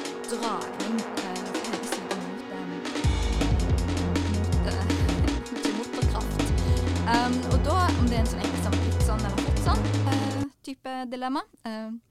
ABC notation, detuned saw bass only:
X:1
M:4/4
L:1/8
Q:"Swing 16ths" 1/4=161
K:G#dor
V:1 name="Detuned saw bass" clef=bass
G,,,3 E,,4- E,,- | E,,3 E,, z4 | G,,,3 E,,4- E,,- | E,,3 E,, B,,, z3 |
G,,,3 E,,4- E,,- | E,,3 E,,2 E,,3 | B,,,3 G,,4- G,, |]